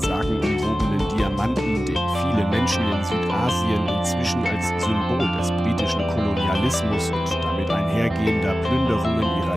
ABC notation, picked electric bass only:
X:1
M:5/4
L:1/16
Q:1/4=157
K:Flyd
V:1 name="Picked electric bass" clef=bass
D,, z D,,6 D,2 D,, z C,,8 | F,,4 F,,4 F,,4 F,,4 F,,4 | F,,4 F,,4 F,,4 F,,4 F,,4 | E,,4 E,,4 E,,4 E,,4 E,,4 |
E,,4 E,,4 E,,4 E,,4 E,,4 |]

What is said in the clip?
sagenumwobenen Diamanten, den viele Menschen in Südasien inzwischen als Symbol des britischen Kolonialismus und damit einhergehender Plünderungen ihrer